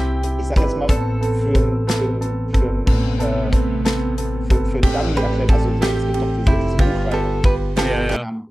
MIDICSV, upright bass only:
0, 0, Header, 1, 2, 480
1, 0, Start_track
1, 0, Key_signature, 0, "minor"
1, 0, Tempo, 661521
1, 640, Time_signature, 6, 3, 24, 8
1, 2083, Tempo, 652174
1, 5979, End_track
2, 0, Start_track
2, 0, Title_t, "Upright bass"
2, 0, Program_c, 0, 32
2, 0, Note_on_c, 0, 36, 93
2, 375, Note_off_c, 0, 36, 0
2, 408, Note_on_c, 0, 31, 81
2, 629, Note_off_c, 0, 31, 0
2, 647, Note_on_c, 0, 33, 99
2, 1819, Note_off_c, 0, 33, 0
2, 1845, Note_on_c, 0, 31, 82
2, 2069, Note_off_c, 0, 31, 0
2, 2084, Note_on_c, 0, 33, 99
2, 3285, Note_off_c, 0, 33, 0
2, 3285, Note_on_c, 0, 31, 81
2, 3513, Note_off_c, 0, 31, 0
2, 3528, Note_on_c, 0, 33, 113
2, 4702, Note_off_c, 0, 33, 0
2, 4731, Note_on_c, 0, 29, 93
2, 4968, Note_off_c, 0, 29, 0
2, 4968, Note_on_c, 0, 31, 106
2, 5979, Note_off_c, 0, 31, 0
2, 5979, End_track
0, 0, End_of_file